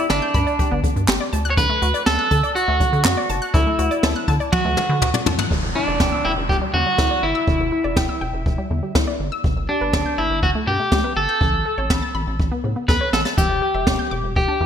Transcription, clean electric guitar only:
0.10 0.80 D4 medium
1.50 1.57 C#5 medium
1.57 2.06 B4 loud
2.06 2.55 A4 loud
2.55 3.57 F#4 loud
3.54 4.48 E4 medium
4.52 5.22 F#4 medium
5.75 6.26 D4 medium
6.25 6.31 E4 medium
6.49 6.56 G4 loud
6.74 7.24 F#4 loud
7.23 9.16 E4 medium
9.69 10.19 D4 medium
10.18 10.43 E4 medium
10.43 10.49 F#4 loud
10.67 11.16 G4 loud
11.17 12.11 A4 loud
12.88 13.11 B4 loud
13.13 13.20 A4 medium
13.38 14.32 G4 medium
14.36 14.65 G4 medium

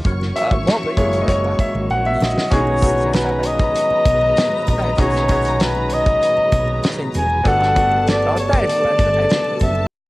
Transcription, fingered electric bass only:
0.05 0.31 F#1 loud
0.51 0.64 G#1 medium
0.83 muted fingered electric bass stroke soft
0.97 1.23 F#1 medium
1.28 1.54 F#1 medium
1.59 muted fingered electric bass stroke soft
1.75 1.87 G#1 medium
1.90 2.16 A#1 medium
2.21 2.34 A#1 medium
2.52 3.71 B1 loud
3.91 muted fingered electric bass stroke medium
4.06 4.31 B1 loud
4.68 4.94 A#1 medium
4.99 6.18 B1 loud
6.38 muted fingered electric bass stroke medium
6.52 6.78 B1 loud
7.15 7.40 E1 loud
7.45 8.64 G1 loud
8.84 muted fingered electric bass stroke medium
8.99 9.24 G1 loud
9.61 9.87 F#1 medium

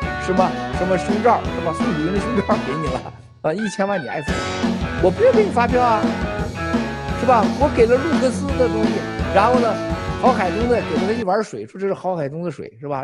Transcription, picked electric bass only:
0.02 0.36 D2 medium
0.39 0.72 B1 medium
0.74 1.07 D2 medium
1.10 1.43 F#1 loud
1.45 1.61 E1 medium
1.62 1.79 E1 medium
1.80 2.13 D2 medium
2.16 2.33 D2 medium
2.34 2.51 E1 medium
2.52 2.68 B1 medium
2.69 muted picked electric bass stroke soft
4.28 4.61 F#1 medium
4.64 4.80 F#1 medium
4.81 4.98 E1 loud
4.99 5.15 F#1 medium
5.17 5.33 F#1 loud
5.36 5.52 F#1 medium
5.53 5.68 F#1 medium
5.69 6.02 A1 medium
6.06 6.20 F#1 medium
6.21 6.38 G#1 loud
6.39 6.56 F#1 medium
6.57 6.73 E2 loud
6.74 7.07 C#2 loud
7.08 7.42 F#1 loud
7.44 7.60 F#1 medium
7.61 7.78 E1 loud
7.78 7.95 F#1 medium
7.97 8.13 F#1 loud
8.16 8.31 F#1 medium
8.32 8.48 F#1 medium
8.49 8.82 E2 medium
8.86 9.18 A1 medium
9.20 9.53 E1 loud
9.57 9.89 A1 medium
9.90 10.23 F#1 medium
10.26 10.42 F#1 medium
10.44 10.60 E1 loud
10.61 10.78 F#1 medium
10.80 10.96 F#1 loud
10.97 11.14 F#1 medium
11.14 11.22 F#1 medium

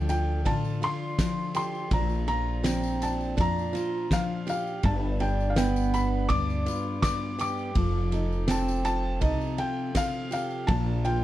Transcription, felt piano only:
0.09 0.47 G5 medium
0.46 0.84 A5 loud
0.84 1.55 C6 loud
1.57 1.90 C6 loud
1.93 2.26 A#5 loud
2.28 3.03 A#5 loud
3.03 3.40 A5 medium
3.40 4.14 A#5 loud
4.13 4.48 F5 medium
4.50 4.86 F5 medium
4.85 5.22 A5 medium
5.21 5.51 G5 medium
5.50 5.57 F5 medium
5.57 5.95 G5 medium
5.94 6.31 B5 medium
6.29 7.01 D6 loud
7.02 7.39 D6 loud
7.41 8.53 D6 loud
8.51 8.83 A5 medium
8.85 9.60 A5 loud
9.58 9.92 G5 medium
9.97 10.32 F5 loud
10.33 10.67 F5 medium
10.67 11.05 A5 loud
11.05 11.24 G5 medium

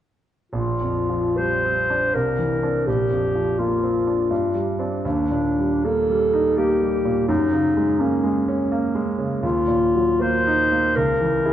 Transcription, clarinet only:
0.52 1.39 F4 soft
1.37 2.16 C5 medium
2.15 2.88 A#4 soft
2.86 3.61 G4 medium
3.59 4.68 F4 soft
5.04 5.86 D4 medium
5.85 6.59 A4 medium
6.57 7.28 G4 medium
7.28 8.01 D#4 medium
8.00 9.07 C#4 soft
9.42 10.23 F4 medium
10.21 10.97 C5 medium
10.96 11.53 A#4 medium

